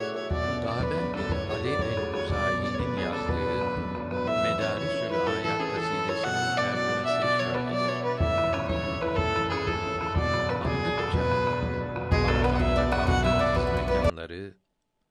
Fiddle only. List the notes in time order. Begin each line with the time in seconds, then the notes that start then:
0.00 C#5
0.16 C#5
0.31 D5
0.66 D5
0.83 B4
1.15 A4
1.31 C#5
1.49 C#5
1.65 D5
1.81 C#5
2.14 C#5
2.30 D5
2.63 D5
2.74 C#5
2.79 B4
2.98 G#4
3.13 A4
3.29 B4
4.12 B4
4.27 E5
4.60 C#5
4.78 C#5
5.11 B4
5.27 A4
5.44 A4
5.60 G#4
5.76 A4
6.09 C#5
6.24 F#5
6.57 D5
6.73 D5
7.05 E5
7.22 D5
7.39 C#5
7.54 B4
7.71 D5
7.88 C#5
8.04 B4
8.19 E5
8.53 C#5
8.67 C#5
9.01 B4
9.16 A4
9.50 G#4
9.67 A4
9.97 G#4 A4
10.17 D5
10.50 B4
10.65 G#4
10.98 A4
11.14 B4
12.12 G#4
12.28 A4
12.45 B4
12.56 F#5
12.60 E5
12.77 D5
12.92 F#5
13.07 F#5
13.24 E5
13.41 D5
13.56 B4
13.88 B4
14.04 D5